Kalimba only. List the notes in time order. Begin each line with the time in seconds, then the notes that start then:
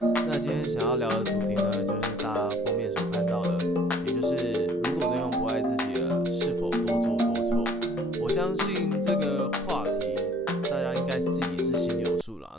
Already playing: F5
0.01 A#3 D#5
0.33 F4
0.49 D#3 C5
0.80 G4
1.10 G3
1.27 A#4
1.58 G3 D5
1.89 G3 C5
2.19 A4
2.35 A#4 D#5
2.66 A#4
2.98 F3
3.14 A4
3.45 F3 C5
3.76 F3 A#4
4.07 G4
4.23 A4 D5
4.54 A4
4.86 C4
5.01 D#5
5.33 C4 G5
5.64 C4 F5
5.95 G4
6.10 F3 D5
6.42 A4
6.73 A#3
6.88 D5
7.20 A#3 F5
7.52 A#3
7.82 F4
7.97 D#3 C5
8.29 G4
8.61 G3
8.76 A#4
9.08 G3 D5
9.39 G3 C5
9.70 A4
9.86 A#4 D#5
10.17 A#4
10.48 F3
10.64 A4
10.96 F3 C5
11.26 F3 A#4
11.59 G4
11.74 A4 D5
12.06 A4